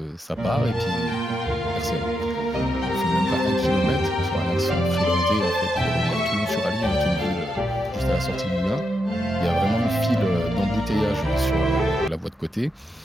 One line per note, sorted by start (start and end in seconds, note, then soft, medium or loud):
0.37 0.54 A#1 soft
0.37 0.44 A#2 soft
0.37 0.55 A#3 soft
0.37 0.55 A#4 soft
0.37 0.62 D5 soft
0.56 0.63 A#2 soft
0.56 0.73 A#3 soft
0.56 0.73 A#4 soft
0.65 0.69 F5 soft
0.72 0.81 A#2 soft
0.72 0.92 A#3 soft
0.72 2.15 F4 soft
0.72 0.92 A#4 soft
0.72 1.09 A5 medium
0.92 1.00 A#2 soft
0.92 1.10 A#3 soft
0.92 1.10 A#4 soft
1.10 1.17 A#2 soft
1.10 1.28 A#3 soft
1.10 1.28 A#4 soft
1.10 1.46 G5 soft
1.28 1.36 A#2 soft
1.28 1.46 A#3 soft
1.28 1.46 A#4 soft
1.46 1.54 D2 soft
1.46 1.63 D2 soft
1.46 1.64 A#3 soft
1.46 1.64 A#4 soft
1.46 2.37 F5 medium
1.64 1.72 D2 soft
1.64 1.82 A#3 soft
1.64 1.82 A#4 soft
1.83 1.90 D2 soft
1.83 2.00 A#3 soft
1.83 2.00 A#4 soft
2.00 2.08 D2 soft
2.00 2.17 A#3 soft
2.00 2.17 A#4 soft
2.18 2.26 D2 soft
2.18 2.35 A#3 soft
2.18 3.27 A#4 soft
2.18 2.36 A#4 soft
2.37 2.44 D2 soft
2.37 2.55 A#3 soft
2.37 2.55 A#4 soft
2.54 2.72 C2 soft
2.54 2.62 C2 soft
2.54 2.72 C4 soft
2.54 2.72 G4 soft
2.54 2.62 D#5 medium
2.73 2.80 C2 soft
2.73 2.90 C4 soft
2.73 2.90 G4 soft
2.82 2.86 G5 medium
2.90 2.98 C2 soft
2.90 3.08 C4 soft
2.90 3.08 G4 soft
2.90 3.26 A#5 medium
3.09 3.16 C2 soft
3.09 3.26 C4 soft
3.09 3.26 G4 soft
3.26 3.34 C2 soft
3.26 3.44 C4 soft
3.26 3.44 G4 soft
3.26 3.62 C5 soft
3.26 3.63 A5 medium
3.45 3.52 C2 soft
3.45 3.62 C4 soft
3.45 3.62 G4 soft
3.63 3.70 D#2 medium
3.63 3.80 D#2 medium
3.63 3.81 C4 soft
3.63 3.81 G4 soft
3.63 3.98 C5 medium
3.63 4.50 G5 medium
3.81 3.89 D#2 medium
3.81 3.98 C4 soft
3.81 3.98 G4 soft
3.99 4.06 D#2 soft
3.99 4.16 C4 soft
3.99 4.16 G4 soft
3.99 4.34 A#4 medium
4.17 4.24 D#2 soft
4.17 4.34 C4 soft
4.17 4.34 G4 soft
4.34 4.42 D#2 medium
4.34 4.52 C4 soft
4.34 4.52 G4 soft
4.34 4.70 C5 medium
4.52 4.59 D#2 soft
4.52 4.70 C4 soft
4.52 4.70 G4 soft
4.70 4.98 F1 medium
4.70 5.00 F2 medium
4.70 5.41 D5 medium
4.70 4.78 F5 medium
4.97 5.06 A5 medium
5.05 5.14 C4 soft
5.05 5.14 A4 soft
5.05 5.40 C6 medium
5.40 5.50 C4 soft
5.40 5.50 A4 soft
5.40 5.77 C5 medium
5.40 5.76 A5 medium
5.77 6.05 E1 medium
5.77 6.06 E2 medium
5.77 6.46 E5 medium
5.77 6.04 G5 medium
6.05 6.13 A5 medium
6.11 6.20 A3 soft
6.11 6.20 G4 soft
6.11 6.46 C#6 medium
6.47 6.56 A3 soft
6.47 6.56 G4 soft
6.47 6.82 C#5 soft
6.47 6.83 A5 medium
6.83 7.14 D2 soft
6.83 7.12 D2 soft
6.83 7.20 D5 medium
6.83 7.20 G5 medium
7.20 7.28 A3 soft
7.20 7.28 F4 soft
7.20 7.56 A4 soft
7.20 7.57 F5 soft
7.56 7.87 A#1 soft
7.56 7.88 A#2 soft
7.56 7.65 G3 soft
7.56 7.95 G4 soft
7.56 7.65 G4 soft
7.56 7.94 D5 soft
7.94 8.25 C2 soft
7.94 8.27 C3 soft
7.94 8.88 C5 soft
7.94 8.32 F5 medium
8.32 8.41 G3 soft
8.32 8.41 G4 soft
8.32 8.70 E5 soft
8.71 9.06 G3 soft
8.71 8.79 G3 soft
8.71 8.79 G4 soft
9.08 9.79 F1 soft
9.08 9.64 A3 medium
9.08 9.44 C5 soft
9.08 9.44 F5 soft
9.08 9.43 A5 soft
9.45 9.83 D5 soft
9.45 9.82 G5 soft
9.45 9.64 G5 soft
9.64 9.71 D4 medium
9.64 9.83 F5 soft
9.82 10.19 A1 soft
9.82 10.18 C4 soft
9.82 10.00 C5 soft
9.82 10.19 E5 soft
9.82 10.17 F5 soft
10.01 10.19 C5 soft
10.18 10.89 A#1 soft
10.18 10.73 A#3 soft
10.18 10.55 D5 soft
10.18 10.36 D5 soft
10.18 10.54 F5 soft
10.37 10.55 D5 soft
10.54 10.90 A#4 soft
10.54 10.73 F5 soft
10.54 11.26 A#5 soft
10.72 11.61 D5 soft
10.90 11.26 D2 soft
10.90 11.24 D4 soft
10.90 11.08 A4 soft
11.08 11.26 A#4 soft
11.25 11.96 C2 soft
11.25 11.79 E4 medium
11.25 11.96 C5 soft
11.25 11.42 G5 soft
11.43 12.08 G5 soft
11.62 11.79 E5 soft
11.80 11.98 A4 medium
11.80 12.08 E5 soft
11.97 12.08 E1 soft
11.97 12.08 G4 medium
11.97 12.04 C5 soft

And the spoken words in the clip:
ça part et puis personne. On fait même pas un kilomètre sur un axe fréquenté en fait qui allait vers Toulon-sur-Allier, hein, qui est une ville juste à la sortie de Moulins. Il y a vraiment une file euh, d'embouteillage sur euh, la voie de côté.